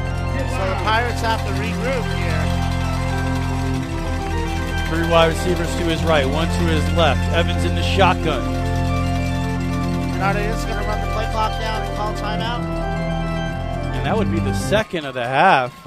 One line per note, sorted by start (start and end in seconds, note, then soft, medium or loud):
0.00 1.56 F1 medium
0.00 1.56 F2 medium
0.11 0.23 F5 medium
0.24 0.36 C5 medium
0.38 0.50 A5 medium
0.51 0.63 C5 medium
0.65 0.77 F5 medium
0.78 0.91 C5 medium
0.92 1.04 A4 medium
1.07 1.19 C4 medium
1.20 1.32 C3 medium
1.34 1.46 C4 medium
1.47 1.59 C3 medium
1.61 3.73 F1 medium
1.61 3.73 F2 medium
1.74 1.86 C3 medium
1.88 2.00 C4 medium
2.03 2.14 G4 medium
2.15 2.27 C5 medium
2.29 2.41 E5 medium
2.42 2.54 C5 medium
2.56 2.68 G5 medium
2.70 2.82 C5 medium
2.83 2.95 E5 medium
2.96 3.08 C5 medium
3.10 3.22 G4 medium
3.23 3.35 C4 medium
3.37 3.49 C3 medium
3.50 3.62 C4 medium
3.64 3.75 C3 medium
3.77 5.89 E1 medium
3.77 5.89 E2 medium
3.91 4.03 E3 medium
4.04 4.16 C4 medium
4.19 4.30 G4 medium
4.32 4.44 A#4 medium
4.45 4.57 G5 medium
4.59 4.70 C5 medium
4.72 4.84 G5 medium
4.86 4.97 C5 medium
4.99 5.11 G5 medium
5.13 5.25 A#4 medium
5.26 5.38 G4 medium
5.39 5.51 C4 medium
5.53 5.65 E3 medium
5.66 5.78 C4 medium
5.80 5.91 E3 medium
5.93 8.04 F1 medium
5.93 8.04 F2 medium
6.07 6.19 C3 medium
6.21 6.33 C4 medium
6.34 6.46 F4 medium
6.47 6.59 A4 medium
6.61 6.73 A5 loud
6.74 6.86 C5 medium
6.88 6.99 F5 medium
7.00 7.13 C5 medium
7.14 7.26 A5 medium
7.28 7.40 A4 medium
7.41 7.53 F4 medium
7.55 7.67 C4 medium
7.68 7.80 C3 medium
7.81 7.93 C4 medium
7.95 8.06 C3 medium
8.08 10.20 F1 medium
8.08 10.20 F2 medium
8.21 8.33 F3 medium
8.35 8.47 D4 medium
8.48 8.60 F4 medium
8.61 8.74 A4 medium
8.76 8.88 A5 loud
8.89 9.01 D5 medium
9.03 9.15 F5 medium
9.16 9.28 D5 medium
9.29 9.41 A5 medium
9.43 9.55 A4 medium
9.57 9.69 F4 medium
9.71 9.83 D4 medium
9.84 9.96 F3 medium
9.97 10.09 D4 medium
10.11 10.22 F3 medium
10.24 12.37 F1 medium
10.24 12.37 F2 medium
10.37 10.50 F3 medium
10.51 10.63 D4 medium
10.65 10.77 G4 medium
10.78 10.90 B4 medium
10.91 11.04 G5 medium
11.05 11.17 D5 medium
11.18 11.31 G5 medium
11.32 11.44 D5 medium
11.46 11.58 G5 medium
11.59 11.71 B4 medium
11.73 11.85 G4 medium
11.87 11.99 D4 medium
12.01 12.13 F3 medium
12.14 12.26 D4 medium
12.28 12.39 F3 medium
12.41 13.47 E1 medium
12.41 13.47 E2 medium
12.55 12.67 E3 medium
12.69 12.80 E4 medium
12.82 12.94 G4 medium
12.96 13.08 C5 medium
13.09 13.21 G5 medium
13.22 13.35 E5 medium
13.36 13.48 G5 medium
13.49 14.03 F1 medium
13.49 14.03 F2 medium
13.63 13.76 F3 medium
13.77 13.89 D4 medium
13.91 14.03 A4 medium
14.05 14.59 G1 medium
14.05 14.59 G2 medium
14.19 14.31 D3 soft
14.32 14.45 D4 medium
14.46 14.58 G4 medium
14.60 14.80 C2 medium
14.60 14.80 C3 medium
14.75 14.80 G3 soft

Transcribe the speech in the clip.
Get so the Pirates have to regroup here. Three wide receivers to his right, one to his left. Evans in the shotgun. And are they just going to run the play clock down and call timeout? And that would be the second of the half.